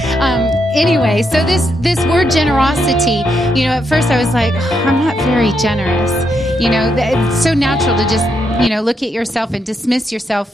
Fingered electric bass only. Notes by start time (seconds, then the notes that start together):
0.04 C2
0.36 C2
0.53 G2
0.83 A#2
1.01 A2
1.32 F2
1.50 E2
1.80 A#1
1.98 F1
2.29 F1
2.47 C2
2.76 D2
2.95 D2
3.25 A#1
3.43 A1
3.75 D2
3.92 A#1
4.23 A#1
4.40 F2
4.72 G2
4.89 G2
5.21 D2
5.38 D2
5.68 G1
5.86 F1
6.18 F1
6.35 C2
6.66 D2
6.83 D2
7.14 A#1
7.32 A1
7.62 D2
7.80 F1
8.11 F1
8.28 C2
8.59 D2